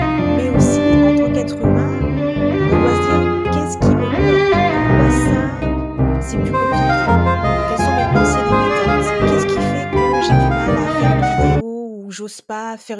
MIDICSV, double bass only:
0, 0, Header, 1, 2, 480
1, 0, Start_track
1, 0, Key_signature, -3, "minor"
1, 0, Tempo, 361011
1, 730, Time_signature, 3, 2, 24, 8
1, 7955, Key_signature, -3, "minor"
1, 15442, End_track
2, 0, Start_track
2, 0, Title_t, "Double bass"
2, 0, Program_c, 0, 43
2, 253, Note_on_c, 0, 41, 58
2, 453, Note_off_c, 0, 41, 0
2, 718, Note_on_c, 0, 31, 86
2, 925, Note_off_c, 0, 31, 0
2, 1197, Note_on_c, 0, 38, 58
2, 1408, Note_off_c, 0, 38, 0
2, 1685, Note_on_c, 0, 31, 49
2, 1897, Note_off_c, 0, 31, 0
2, 2170, Note_on_c, 0, 31, 74
2, 2381, Note_off_c, 0, 31, 0
2, 2660, Note_on_c, 0, 38, 60
2, 2869, Note_off_c, 0, 38, 0
2, 3148, Note_on_c, 0, 31, 55
2, 3354, Note_off_c, 0, 31, 0
2, 3396, Note_on_c, 0, 39, 54
2, 3613, Note_off_c, 0, 39, 0
2, 3621, Note_on_c, 0, 41, 81
2, 3829, Note_off_c, 0, 41, 0
2, 4104, Note_on_c, 0, 41, 61
2, 4311, Note_off_c, 0, 41, 0
2, 4588, Note_on_c, 0, 41, 57
2, 4793, Note_off_c, 0, 41, 0
2, 5069, Note_on_c, 0, 31, 97
2, 5269, Note_off_c, 0, 31, 0
2, 5547, Note_on_c, 0, 38, 65
2, 5745, Note_off_c, 0, 38, 0
2, 6024, Note_on_c, 0, 31, 60
2, 6224, Note_off_c, 0, 31, 0
2, 6268, Note_on_c, 0, 34, 57
2, 6493, Note_off_c, 0, 34, 0
2, 6501, Note_on_c, 0, 36, 96
2, 6702, Note_off_c, 0, 36, 0
2, 6977, Note_on_c, 0, 31, 64
2, 7182, Note_off_c, 0, 31, 0
2, 7464, Note_on_c, 0, 36, 51
2, 7671, Note_off_c, 0, 36, 0
2, 7952, Note_on_c, 0, 36, 76
2, 8158, Note_off_c, 0, 36, 0
2, 8449, Note_on_c, 0, 31, 53
2, 8650, Note_off_c, 0, 31, 0
2, 8926, Note_on_c, 0, 36, 52
2, 9127, Note_off_c, 0, 36, 0
2, 9400, Note_on_c, 0, 41, 78
2, 9602, Note_off_c, 0, 41, 0
2, 9877, Note_on_c, 0, 36, 53
2, 10078, Note_off_c, 0, 36, 0
2, 10349, Note_on_c, 0, 41, 51
2, 10550, Note_off_c, 0, 41, 0
2, 10598, Note_on_c, 0, 36, 49
2, 10815, Note_off_c, 0, 36, 0
2, 10823, Note_on_c, 0, 38, 79
2, 11024, Note_off_c, 0, 38, 0
2, 11297, Note_on_c, 0, 32, 58
2, 11496, Note_off_c, 0, 32, 0
2, 11765, Note_on_c, 0, 38, 52
2, 11968, Note_off_c, 0, 38, 0
2, 12240, Note_on_c, 0, 31, 77
2, 12444, Note_off_c, 0, 31, 0
2, 12721, Note_on_c, 0, 31, 49
2, 12925, Note_off_c, 0, 31, 0
2, 13208, Note_on_c, 0, 38, 47
2, 13412, Note_off_c, 0, 38, 0
2, 13688, Note_on_c, 0, 36, 78
2, 13895, Note_off_c, 0, 36, 0
2, 14177, Note_on_c, 0, 31, 51
2, 14381, Note_off_c, 0, 31, 0
2, 14663, Note_on_c, 0, 36, 54
2, 14866, Note_off_c, 0, 36, 0
2, 15135, Note_on_c, 0, 38, 80
2, 15337, Note_off_c, 0, 38, 0
2, 15442, End_track
0, 0, End_of_file